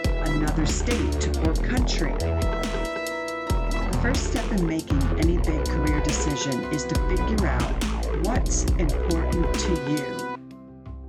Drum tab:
HH |x-x-x-x-x-x-x-x-|x-x-x-x-x-x-x-x-|x-x-x-x-x-x-x-x-|x-x-x-x-x-x-x-x-|
SD |------oro--r----|-------ror-r----|------oro--r----|-------ror-r----|
BD |o-----o------o--|o-----o---------|o-----o------o--|o-----o---------|

HH |x-x-x-x-x-x-x-x-|x-x-x-x-x-x-x-x-|
SD |------oro--r----|-------ror-r----|
BD |o-----o------o--|o-----o---------|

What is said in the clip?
another state or country. The first step in making any big career decision is to figure out what's important to you.